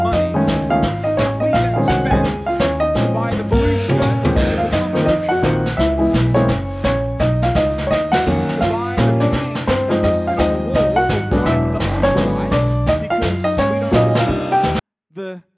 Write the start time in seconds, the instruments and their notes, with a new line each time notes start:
Already playing: upright bass F#2
0.00 grand piano F4 F5
0.12 upright bass F2, grand piano D#4 D#5, brush sweep, kick, snare
0.34 grand piano D#3 G#3 A3 C#4
0.47 upright bass C#2, kick, snare, hi-hat pedal
0.70 grand piano D#3 G#3 A3 C#4 F4 F5
0.82 upright bass G#1, brush sweep, kick, snare
1.04 grand piano D#4 D#5
1.17 upright bass A1, grand piano C#4 C#5, kick, snare, hi-hat pedal
1.40 grand piano D#4 D#5
1.53 upright bass A#1, grand piano F4 F5, brush sweep, kick, snare
1.74 grand piano D#3 G#3 C4 F4 F5
1.78 grand piano C#4
1.88 upright bass C2, grand piano F#4 F#5, kick, snare, hi-hat pedal
2.11 grand piano D#3 G#3 C4 C#4 G#4 G#5, kick
2.24 upright bass C#2, brush sweep, kick, snare
2.47 grand piano F4 F5
2.60 upright bass D#2, grand piano C#4 C#5, kick, snare, hi-hat pedal
2.80 grand piano D#4 D#5
2.95 upright bass A#2, grand piano F3 G#3 C4 C#4, brush sweep, kick, snare
3.31 upright bass G#2, kick, snare, hi-hat pedal
3.52 grand piano A#3 A#4, kick, ride
3.65 upright bass G2
3.88 grand piano F3 G3 A#3 C#4, high tom
4.00 upright bass A#2, grand piano C#4 C#5, hi-hat pedal, mid tom
4.23 grand piano G#2 D#3 F3 A#3 C4, floor tom
4.36 upright bass G#2, grand piano D#4 D#5, brush sweep, kick, snare, crash
4.58 grand piano F4 F5
4.72 upright bass F#2, grand piano D#4 D#5, kick, snare, hi-hat pedal
4.93 grand piano D#3 F3 A#3 C4, snare
5.06 upright bass F2, grand piano D#4 D#5, brush sweep, kick, snare
5.29 grand piano F#4 F#5
5.42 upright bass A#1, grand piano D#3 F3 A#3 C4, kick, snare, hi-hat pedal
5.66 snare
5.77 upright bass C#2, grand piano E4 E5, brush sweep, kick, snare
5.98 grand piano E3 G#3 B3 E4
6.13 upright bass B1, kick, snare, hi-hat pedal
6.35 grand piano E3 G#3 A#3 C4 C#4 C#5, snare
6.48 upright bass F#1, brush sweep, kick, snare
6.84 upright bass A#1, grand piano C#4 C#5, kick, snare, hi-hat pedal
7.19 upright bass B1, grand piano D#4 D#5, brush sweep, kick, snare
7.42 grand piano F4 F5, snare
7.55 upright bass C#2, grand piano D#4 D#5, kick, snare, hi-hat pedal
7.78 snare
7.87 upright bass D#2, grand piano C#5 D#5, kick
7.92 grand piano D#4, brush sweep, snare
8.12 grand piano F#4 F#5, snare, ride
8.26 upright bass F2, grand piano D#3 F#3 A#3 C#4, hi-hat pedal
8.49 muted upright bass stroke, snare
8.61 upright bass G2, grand piano F4 F5, brush sweep, kick, snare
8.97 upright bass A#2, grand piano F3 G3 A#3 C#4, kick, snare, hi-hat pedal
9.20 grand piano D4 D5, snare
9.32 upright bass C3, brush sweep, kick, snare
9.55 snare
9.67 upright bass G2, grand piano C4 C5, kick, snare, hi-hat pedal
9.89 grand piano F3 G#3 C4 D#4, snare
10.03 upright bass F2, grand piano D#4 D#5, brush sweep, kick, snare
10.27 grand piano F4 F5
10.38 upright bass D#2, grand piano F3 G#3 C4 D#4 D#5, kick, snare, hi-hat pedal
10.74 upright bass C2, grand piano D#4 D#5, brush sweep, kick, snare
10.96 grand piano F#4 F#5
11.09 upright bass G#1, kick, snare, hi-hat pedal
11.31 grand piano F#3 G#3 B3 D4, kick, snare
11.45 upright bass E1, grand piano E4 E5, brush sweep, kick, snare
11.80 upright bass F#1, kick, snare, hi-hat pedal
12.03 grand piano C#4 C#5, snare
12.14 upright bass G#1, grand piano D3 F#3 G#3 B3, brush sweep, kick, snare
12.51 upright bass B1, grand piano D4 D5, kick, snare, hi-hat pedal
12.87 upright bass D#2, grand piano D#4 D#5, brush sweep, kick, snare
13.09 grand piano F4 F5, muted upright bass stroke
13.22 upright bass F#2, kick, snare, hi-hat pedal
13.44 grand piano D#4 D#5
13.57 upright bass G#2, grand piano C#4 C#5, brush sweep, kick, snare
13.91 upright bass A#2, grand piano F#3 A#3 C#4 F4, kick, snare, hi-hat pedal
13.95 grand piano D#4 D#5
14.15 grand piano F4 F5, snare, ride
14.26 upright bass C3, grand piano G3 A#3 D4 D#4, brush sweep
14.52 grand piano G4 G5
14.63 upright bass D#2, snare, hi-hat pedal
14.75 upright bass C2, snare